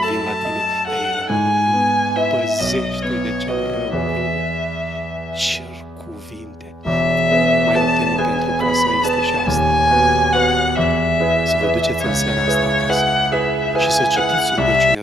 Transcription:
Already playing: F#2 F#3 A3
0.03 A4 A5
0.45 D#5
0.87 A4 F#5
1.30 G#2 G#5
1.74 B3
2.16 E4 B4 E5
2.59 B1 D#5
3.02 B3 C#5
3.48 F#4 B4 D#5
3.92 E2 B3 G#4 B4 E5
6.85 E1 E2 E5
7.31 B3 G#4 B4
7.75 B3 G#4 B4 A5
8.18 B3 G#4 B4 G#5
8.61 B3 G#4 B4 B5
9.04 B3 G#4 B4 A5
9.46 D#1 D#2 G#5
9.90 B3 F#4 B4
10.33 B3 F#4 B4 F#5
10.76 E2 E5
11.20 E4 G#4 B4
11.62 E4 G#4 B4
12.03 C#2 C#5
12.47 E4 G#4 B4
12.89 E4 G#4 B4 F#5
13.32 E4 G#4 B4 E5
13.74 E4 G#4 B4 G#5
14.16 E4 G#4 B4 F#5
14.57 C2 E5

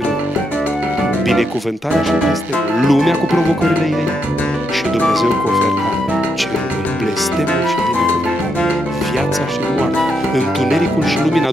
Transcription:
Already playing: G1 A5
0.04 D3 D4 D5, high bongo, long guiro, maracas
0.19 high bongo, high conga, high timbale, maracas
0.35 F#3 F#4 F#5 G5, high bongo, high conga, high timbale, short guiro, maracas
0.51 D2 D3 D4 D5 E5, high conga, short guiro, maracas
0.66 F#5, high bongo, high conga, high timbale, long guiro, maracas
0.82 G3 G4 G5, high bongo, high conga, high timbale, maracas
0.97 B1 D3 D4 D5, high bongo, low bongo, high conga, high timbale, low timbale, short guiro, maracas
1.13 F3 F4 E5 F5, high bongo, high conga, short guiro, maracas
1.28 B1 B3 D4 F4 F5, low bongo, high conga, high timbale, long guiro, maracas
1.90 E2 D4 E4 G#4 E5, low bongo, high conga, high timbale, long guiro, maracas
2.06 E2 D4 E4 G#4 E5, low bongo, high conga, high timbale, long guiro, maracas
2.21 E2 D4 E4 G#4 E5, low bongo, high conga, high timbale, long guiro, maracas
2.52 F3 E4 E5 C6, high bongo, high conga, maracas
2.68 A5, high bongo, high conga, high timbale, maracas
2.83 A3 A4 C5, high bongo, high conga, high timbale, short guiro, maracas
2.98 C2 E3 A3 A4 C5 A5, short guiro, maracas
3.14 high bongo, high conga, high timbale, long guiro, maracas
3.29 F3 A3 A4 C5 G5, high bongo, high conga, high timbale, maracas
3.45 G1, high bongo, low bongo, high conga, high timbale, short guiro, maracas
3.60 F3 F4 F5, high bongo, high conga, short guiro, maracas
3.76 high bongo, high timbale, long guiro, maracas
3.92 B3 B4 D5, high bongo, high conga, maracas
4.07 D3, high bongo, high conga, high timbale, short guiro, maracas
4.22 D2 B3 B4 D5, low conga, high timbale, short guiro, maracas
4.38 D3, high bongo, high conga, low conga, long guiro, maracas
4.54 B3 B4 D5, high bongo, high conga, maracas
4.68 C2 G3, high bongo, low bongo, high conga, high timbale, short guiro, maracas
4.84 E3 E4 E5, high bongo, high conga, high timbale, short guiro, maracas
4.99 E3 E4 E5 D6, high bongo, high conga, long guiro, maracas
5.15 C6, high bongo, high conga, high timbale, maracas
5.30 G3 G4 B4, high bongo, high conga, high timbale, short guiro, maracas
5.46 G2 D3 G3 B3 G4 C6, high conga, short guiro, maracas
5.61 high bongo, high conga, high timbale, long guiro, maracas
5.77 E3 G3 G4 B4 B5, high bongo, high conga, high timbale, maracas
5.92 C2, high bongo, low bongo, high conga, high timbale, short guiro, maracas
6.08 E3 E4 E5 A#5, high bongo, high conga, short guiro, maracas
6.23 high bongo, high conga, high timbale, long guiro, maracas
6.39 G3 G4 A#4 G5, high bongo, high conga, maracas
6.54 C3, high bongo, high conga, high timbale, short guiro, maracas
6.70 G2 G3 G4 A#4, low conga, high timbale, short guiro, maracas
6.85 C3, high bongo, high conga, low conga, long guiro, maracas
7.01 G2 G3 G4 A#4, high bongo, high conga, maracas
7.16 F2 G3, high bongo, low bongo, high conga, high timbale, short guiro, maracas
7.32 E3 E4 E5, high bongo, high conga, high timbale, short guiro, maracas
7.47 F3 E4 E5 A5, high bongo, high conga, long guiro, maracas
7.62 B5, high bongo, high conga, high timbale, maracas
7.78 A3 A4 C5, high bongo, high conga, high timbale, short guiro, maracas
7.93 F2 E3 A3 A4 C5 C6, high conga, short guiro, maracas
8.09 high bongo, high conga, high timbale, long guiro, maracas
8.24 F3 A3 A4 C5 A5, high bongo, high conga, high timbale, maracas
8.39 D2 G5, high bongo, low bongo, high conga, high timbale, short guiro, maracas
8.55 F3 F4 F5, high bongo, high conga, short guiro, maracas
8.70 high bongo, high conga, high timbale, long guiro, maracas
8.86 A3 A4 C5 A5, high bongo, high conga, maracas
9.01 D3, high bongo, high conga, high timbale, short guiro, maracas
9.16 G1 B3 B4 D5, low conga, high timbale, short guiro, maracas
9.32 D3, high bongo, high conga, long guiro, maracas
9.47 B1 B3 B4 D5, high bongo, high conga, maracas
9.63 C2 G3, high bongo, low bongo, high conga, high timbale, low timbale, short guiro, maracas
9.78 E3 E4 E5, high bongo, high conga, high timbale, short guiro, maracas
9.93 E3 E4 E5 B5, high bongo, high conga, long guiro, maracas
10.09 G5, high bongo, high conga, high timbale, maracas
10.24 G3 G4 B4, high bongo, high conga, high timbale, short guiro, maracas
10.39 G2 D3 G3 G4 B4, high conga, short guiro, maracas
10.46 F5
10.55 G5, high bongo, high conga, high timbale, long guiro, maracas
10.70 E3 G3 G4 B4 E5, high bongo, high conga, high timbale, maracas
10.85 B1 E5, high bongo, low bongo, high conga, high timbale, low timbale, short guiro, maracas
11.01 D3 E3 D4 D5 G5, high bongo, high conga, short guiro, maracas
11.16 F5, high bongo, high conga, high timbale, long guiro, maracas
11.32 F3 F4 A4 A5, high bongo, high conga, maracas

